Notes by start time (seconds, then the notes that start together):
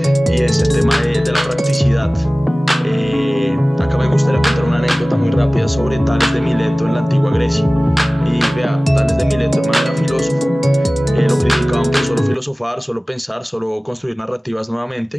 Already playing: C#2 A3 B3 C#4 C#5
0.04 C#3 C#5, closed hi-hat
0.15 closed hi-hat
0.26 C#2 E3 B4, closed hi-hat
0.37 closed hi-hat
0.48 G#2 A3 A4, closed hi-hat
0.54 closed hi-hat
0.59 B1, closed hi-hat
0.65 closed hi-hat
0.70 C#4 G#4, open hi-hat
0.81 C#2, closed hi-hat
0.92 clap, closed hi-hat
1.03 closed hi-hat
1.14 E3 A4, closed hi-hat
1.25 closed hi-hat
1.36 B4 C#5, clap, closed hi-hat
1.44 closed hi-hat
1.51 closed hi-hat
1.58 C#3 C#5, closed hi-hat
1.64 closed hi-hat
1.66 closed hi-hat
1.70 closed hi-hat
1.73 closed hi-hat
1.75 closed hi-hat
1.80 C#2 C#3 C#4 E4 B4
2.02 C#2 E3
2.14 C#2
2.24 G#3
2.46 C#3 B3
2.69 clap
2.91 E3
3.02 B1
3.12 C#4
3.35 C#4
3.57 C#3
3.79 C#2 E3
4.02 G#3
4.12 C#3
4.23 B3
4.34 C#2
4.45 clap
4.68 E3
4.89 C#4, clap
5.12 G#2 C#4
5.33 C#2 C#3 A4
5.55 G#2 E3
5.67 C#2
5.78 A3
6.00 C#2 C#4
6.22 clap
6.44 E3
6.66 E2 C#5
6.88 C#5
6.99 C#2
7.10 C#3
7.32 C#2 E3
7.54 G#2 A3
7.65 B1
7.76 C#4
7.87 C#2
7.98 clap
8.20 E3
8.42 C#5, clap
8.64 C#3 C#5
8.86 C#2 C#3 E4 B4 E5, closed hi-hat
8.98 closed hi-hat
9.08 C#2 E3, closed hi-hat
9.20 C#2 D#5, closed hi-hat
9.30 G#3, closed hi-hat
9.52 C#3 B3 C#5, closed hi-hat
9.64 closed hi-hat
9.75 clap, closed hi-hat
9.86 B4, closed hi-hat
9.97 E3, closed hi-hat
10.08 B1 A4, closed hi-hat
10.18 C#4 B4, closed hi-hat
10.30 closed hi-hat
10.41 C#4, closed hi-hat
10.63 C#3 C#5, closed hi-hat
10.74 closed hi-hat
10.85 C#2 E3 B4, closed hi-hat
10.96 closed hi-hat
11.07 G#3 A4, closed hi-hat
11.18 C#3
11.29 B3 G#4, open hi-hat
11.40 C#2, closed hi-hat
11.51 F#4, clap, closed hi-hat
11.62 closed hi-hat
11.73 E3 G#4, closed hi-hat
11.84 closed hi-hat
11.95 C#4 A4, clap, closed hi-hat
12.06 closed hi-hat
12.17 G#2 C#4 G#4, closed hi-hat